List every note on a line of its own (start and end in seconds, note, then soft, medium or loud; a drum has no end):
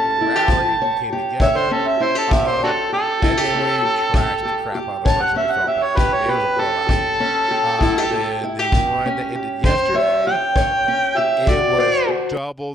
0.00 0.13 A2 medium
0.00 0.54 C#4 medium
0.00 0.21 G4 medium
0.00 0.81 A4 medium
0.00 1.07 A5 loud
0.21 0.36 E4 medium
0.36 0.50 G4 soft
0.48 1.05 A2 medium
0.48 1.12 G4 medium
0.48 kick medium
0.82 1.41 C#5 medium
1.12 2.00 G4 medium
1.40 1.95 A2 medium
1.40 4.19 C#5 medium
1.40 1.59 E5 loud
1.40 kick medium
1.57 1.74 C5 medium
1.71 3.54 C#4 medium
1.71 1.89 A4 medium
1.87 2.04 E5 medium
2.00 2.15 E4 medium
2.00 2.16 C5 medium
2.15 2.31 G4 soft
2.15 2.34 A4 medium
2.31 2.87 A2 medium
2.31 2.62 G4 medium
2.31 2.49 E5 medium
2.31 kick medium
2.47 2.61 C5 medium
2.63 2.70 D4 medium
2.63 2.70 F#4 medium
2.63 2.92 G4 medium
2.63 2.92 A4 medium
2.92 3.22 G4 medium
2.92 4.72 A4 medium
3.22 3.78 A2 medium
3.22 3.37 E4 medium
3.22 kick medium
3.37 3.84 G4 soft
3.55 4.19 C#4 medium
3.85 4.15 G4 medium
4.14 4.70 A2 medium
4.14 4.45 G4 medium
4.14 kick medium
4.45 4.74 G4 medium
4.75 5.67 G4 medium
5.05 5.61 A2 medium
5.05 7.77 C#5 medium
5.05 5.23 A5 medium
5.05 kick medium
5.21 5.36 F#5 medium
5.36 7.19 C#4 medium
5.36 5.53 E5 medium
5.52 5.66 F#5 medium
5.67 5.97 G4 medium
5.67 5.84 E5 medium
5.83 5.99 C#5 medium
5.97 6.52 A2 medium
5.97 6.27 G4 medium
5.97 6.15 B4 medium
5.97 kick medium
6.13 6.31 C#5 medium
6.28 6.58 G4 medium
6.28 6.61 B4 medium
6.59 6.88 G4 medium
6.59 8.39 A4 loud
6.89 7.44 A2 medium
6.89 7.50 G4 medium
6.89 kick medium
7.20 7.77 C#4 medium
7.51 7.77 G4 medium
7.81 8.36 A2 medium
7.81 7.98 E4 medium
7.81 kick medium
7.98 8.12 G4 medium
8.13 8.43 G4 medium
8.43 8.59 E4 medium
8.59 9.34 G4 soft
8.72 9.28 A2 medium
8.72 kick medium
9.06 10.87 C#4 medium
9.35 9.63 G4 medium
9.64 10.19 A2 medium
9.64 10.25 G4 medium
9.64 9.98 C5 medium
9.64 kick medium
9.94 10.55 C#5 medium
9.94 10.25 E5 medium
10.27 11.17 G4 medium
10.27 11.19 G5 medium
10.55 11.11 A2 medium
10.55 11.44 C#5 medium
10.55 kick medium
10.88 11.45 C#4 medium
11.17 11.44 G4 medium
11.17 11.51 E5 medium
11.47 12.03 D3 medium
11.47 12.07 F#4 medium
11.47 11.78 D5 medium
11.47 kick medium
11.78 12.37 C5 medium
11.78 12.08 D5 loud
12.09 12.37 F#4 medium